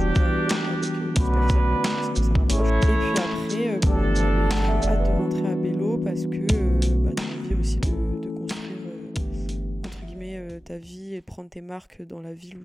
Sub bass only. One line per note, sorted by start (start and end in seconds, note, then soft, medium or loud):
0.00 0.12 E1 loud
1.17 1.74 B1 loud
2.16 2.45 A1 loud
2.50 2.79 A1 loud
3.83 4.79 G1 loud
4.83 5.16 F#1 loud
6.50 7.07 B1 loud
7.50 7.78 A1 medium
7.83 8.12 A1 loud
9.16 10.12 G1 loud
10.16 10.51 F#1 medium
10.49 10.78 E1 loud